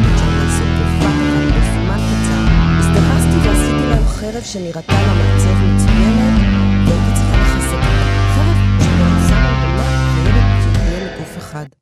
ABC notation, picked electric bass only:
X:1
M:4/4
L:1/8
Q:1/4=62
K:Flyd
V:1 name="Picked electric bass" clef=bass
E,,,2 D,, A,,,2 E,,,2 D,, | z2 G,,,2 A,,, G,,,2 C,, | G,,,2 F,,, C,,2 G,,, z2 |]